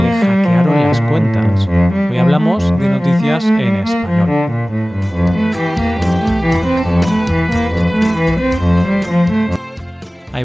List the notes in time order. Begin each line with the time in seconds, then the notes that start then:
Already playing: A#3
0.22 G3
0.45 F3
0.69 D3
0.92 A#2
1.17 A2
1.44 G2
1.69 F2
1.93 G3
2.15 F3
2.39 A3
2.59 F2
2.80 G3
3.02 F3
3.22 A#3
3.42 A3
3.63 G3
3.85 A#3
4.08 F3
4.29 D3
4.50 A#2
4.71 A2
4.93 G2
5.13 F2
5.36 A3
5.57 E3
5.78 A#3
6.00 F2
6.22 A3
6.44 E3
6.66 C4
6.87 F2
7.09 A3
7.31 E3
7.50 A#3
7.72 F2
7.94 A3
8.17 E3
8.39 C4
8.62 F2
8.86 G3
9.09 F3
9.31 A3
9.50 F2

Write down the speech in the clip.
le hackearon las cuentas. Hoy hablamos de noticias en español. Hay